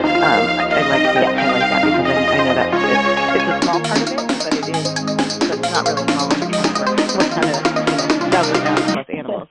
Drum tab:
HH |----------------|----------------|x-oxx-oxx-oxx-ox|x-oxx-oxx-oxx-ox|
TB |----------------|----------------|xx-xxx-xxx-xxx-x|xx-xxx-xxx-xxx-x|
SD |----------------|----------------|o--o--o-o-----o-|o-----o-o--o--o-|

HH |x-oxx-oxx-oxx-ox|
TB |xx-xxx-xxx-xxx-x|
SD |o-o-o-o-o-o-o-o-|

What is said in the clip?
um, I, would like to yes. highlight that because I, I know that it, it's a small part of it, but it is but it's not really small when you're trying to work work on a you know thousand pound plus animal.